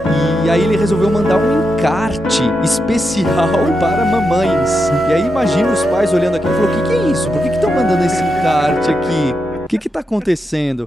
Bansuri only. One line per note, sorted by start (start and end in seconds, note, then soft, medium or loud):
0.06 0.48 B4 medium
0.46 0.86 A4 medium
0.87 2.42 A4 medium
3.26 3.69 C#5 medium
3.67 4.47 F#5 medium
4.45 5.26 E5 medium
5.24 5.66 D#5 medium
5.64 5.86 C#5 medium
5.84 6.43 D#5 medium
6.44 7.28 C#5 medium
7.26 7.67 D#5 medium
7.65 7.78 F5 medium
7.78 9.30 F#5 medium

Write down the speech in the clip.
E aí ele resolveu mandar um encarte especial para mamãe mães. E aí imagina os pais olhando aquilo e falando: o que, que é isso? Por que estão mandando esse encarte aqui? O que, que tá acontecendo?